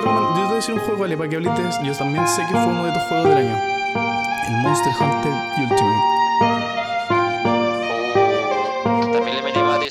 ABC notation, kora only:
X:1
M:7/8
L:1/8
Q:1/4=85
K:Bbmix
V:1 name="Kora"
C2 A2 B,2 F | B,2 G2 B,2 F | B,2 G2 B,2 F | B,2 G2 B,2 F |]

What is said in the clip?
recomiendo, yo te voy a decir un juego, Ale, para que hables de eso. Yo también sé que fue uno de tus juegos del año. El Monster Hunter Ultimate. Uh, también le metí más de